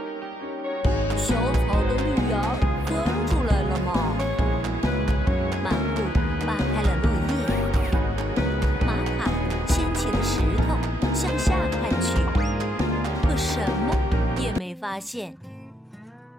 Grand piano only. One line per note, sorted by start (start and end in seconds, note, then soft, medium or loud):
0.00 0.25 C#4 medium
0.00 0.25 D#4 medium
0.00 0.25 G4 medium
0.00 0.25 A#4 medium
0.40 0.69 C#4 medium
0.40 0.69 D#4 medium
0.40 0.70 G4 medium
0.40 0.70 C#5 medium
0.85 1.51 G#2 medium
0.85 1.00 G#3 medium
0.85 1.00 B3 medium
0.85 1.00 D#4 medium
0.85 1.00 F#4 medium
0.85 1.00 G#4 loud
1.09 1.21 G#3 medium
1.09 1.21 B3 medium
1.09 1.21 D#4 medium
1.09 1.22 F#4 medium
1.09 1.22 G#4 medium
1.28 1.57 G#3 medium
1.28 1.58 B3 medium
1.28 1.58 D#4 medium
1.28 1.58 F#4 medium
1.28 1.58 G#4 medium
1.73 2.39 G#2 medium
1.73 2.02 G#3 medium
1.73 2.02 C4 medium
1.73 2.02 D#4 medium
1.73 2.02 F#4 medium
1.73 2.02 G#4 medium
2.16 2.46 G#3 medium
2.16 2.46 C4 medium
2.16 2.46 D#4 medium
2.16 2.46 F#4 medium
2.16 2.47 G#4 medium
2.61 3.27 C#3 medium
2.61 2.76 G#3 loud
2.61 2.77 B3 medium
2.61 2.77 C#4 medium
2.61 2.77 F4 medium
2.61 2.77 G#4 loud
2.87 2.98 G#3 medium
2.87 2.99 B3 medium
2.87 2.99 C#4 medium
2.87 2.99 F4 medium
2.87 2.99 B4 medium
3.06 3.35 G#3 medium
3.06 3.35 B3 medium
3.06 3.35 C#4 medium
3.06 3.35 F4 medium
3.06 3.35 A#4 loud
3.50 3.79 G#3 loud
3.50 3.79 B3 medium
3.50 3.79 C#4 medium
3.50 3.79 F4 medium
3.50 3.79 G#4 loud
3.94 4.23 G#3 medium
3.94 4.23 B3 medium
3.94 4.23 C#4 medium
3.94 4.23 F4 medium
3.94 4.23 G#4 loud
4.38 5.04 A#2 medium
4.38 4.53 G#3 loud
4.38 4.54 A#3 medium
4.38 4.54 C#4 medium
4.38 4.54 E4 medium
4.38 4.54 G#4 loud
4.63 4.75 G#3 medium
4.63 4.75 A#3 medium
4.63 4.75 C#4 medium
4.63 4.75 E4 medium
4.63 4.76 F#4 medium
4.83 5.11 G#3 medium
4.83 5.12 A#3 medium
4.83 5.12 C#4 medium
4.83 5.12 E4 medium
4.83 5.12 G#4 medium
5.26 5.55 G#3 medium
5.26 5.56 A#3 medium
5.26 5.56 C#4 medium
5.26 5.56 E4 medium
5.26 5.56 F#4 loud
5.70 5.99 G#3 medium
5.70 6.00 A#3 medium
5.70 6.00 C#4 medium
5.70 6.00 E4 medium
5.70 6.00 G#4 medium
6.15 6.81 D#3 medium
6.15 6.30 G#3 loud
6.15 6.30 B3 medium
6.15 6.30 D#4 medium
6.15 6.31 G#4 medium
6.15 6.31 B4 loud
6.40 6.52 G#3 medium
6.40 6.52 B3 medium
6.40 6.52 D#4 medium
6.40 6.52 G#4 medium
6.40 6.52 B4 medium
6.59 6.88 G#3 loud
6.59 6.88 B3 medium
6.59 6.89 D#4 medium
6.59 6.89 G#4 medium
6.59 6.89 C#5 loud
7.03 7.69 D#3 medium
7.03 7.32 A#3 medium
7.03 7.32 C#4 medium
7.03 7.32 D#4 medium
7.03 7.33 G4 medium
7.03 7.33 A#4 medium
7.48 7.77 A#3 medium
7.48 7.77 C#4 medium
7.48 7.77 D#4 medium
7.48 7.77 G4 medium
7.48 7.77 A#4 medium
7.92 8.58 G#2 medium
7.92 8.07 B3 medium
7.92 8.07 D#4 medium
7.92 8.08 F#4 medium
7.92 8.08 G#4 medium
7.92 8.08 B4 loud
8.18 8.29 B3 medium
8.18 8.29 D#4 medium
8.18 8.29 F#4 medium
8.18 8.29 G#4 medium
8.18 8.30 C#5 medium
8.36 8.65 B3 medium
8.36 8.65 D#4 medium
8.36 8.65 F#4 medium
8.36 8.66 G#4 medium
8.36 8.66 A#4 medium
8.80 9.09 B3 medium
8.80 9.09 D#4 medium
8.80 9.10 F#4 medium
8.80 9.10 G#4 medium
8.80 9.10 B4 medium
9.25 9.54 B3 medium
9.25 9.54 D#4 medium
9.25 9.54 F#4 medium
9.25 9.54 G#4 medium
9.25 9.54 C#5 medium
9.69 10.35 E3 medium
9.69 9.84 B3 loud
9.69 9.84 D#4 medium
9.69 9.84 E4 medium
9.69 9.85 G#4 medium
9.69 9.85 B4 loud
9.94 10.06 B3 medium
9.94 10.06 D#4 medium
9.94 10.06 E4 medium
9.94 10.06 G#4 medium
9.94 10.06 B4 medium
10.13 10.42 B3 medium
10.13 10.42 D#4 medium
10.13 10.42 E4 medium
10.13 10.43 G#4 medium
10.13 10.43 A#4 medium
10.57 10.86 B3 loud
10.57 10.86 D#4 medium
10.57 10.86 E4 medium
10.57 10.87 G#4 medium
10.57 10.87 A#4 loud
11.02 11.31 B3 loud
11.02 11.31 D#4 medium
11.02 11.31 E4 medium
11.02 11.31 G#4 medium
11.02 11.31 A#4 loud
11.46 12.12 D3 medium
11.46 11.61 A#3 medium
11.46 11.61 D4 medium
11.46 11.61 F4 medium
11.46 11.62 G#4 loud
11.46 11.62 A#4 loud
11.72 11.83 A#3 medium
11.72 11.83 D4 medium
11.72 11.83 F4 medium
11.72 11.83 G#4 medium
11.72 11.83 A#4 medium
11.91 12.19 A#3 medium
11.91 12.19 D4 medium
11.91 12.20 F4 medium
11.91 12.20 G#4 medium
11.91 12.20 C5 medium
12.34 12.63 A#3 medium
12.34 12.63 D4 medium
12.34 12.63 F4 medium
12.34 12.64 G#4 medium
12.34 12.64 A#4 loud
12.78 13.07 A#3 medium
12.78 13.08 D4 medium
12.78 13.08 F4 medium
12.78 13.08 G#4 medium
12.78 13.08 A#4 medium
13.23 13.89 D#3 medium
13.23 13.38 A#3 loud
13.23 13.38 C#4 medium
13.23 13.38 D#4 medium
13.23 13.38 G4 medium
13.23 13.39 A#4 loud
13.48 13.59 A#3 medium
13.48 13.59 C#4 medium
13.48 13.60 D#4 medium
13.48 13.60 G4 medium
13.48 13.60 C#5 medium
13.67 13.96 A#3 loud
13.67 13.96 C#4 medium
13.67 13.96 D#4 medium
13.67 13.96 G4 medium
13.67 13.96 A#4 loud
14.11 14.40 A#3 medium
14.11 14.40 C#4 medium
14.11 14.40 D#4 medium
14.11 14.40 G4 medium
14.11 14.40 A#4 loud
14.54 14.58 A#3 medium
14.54 14.58 C#4 medium
14.54 14.58 D#4 medium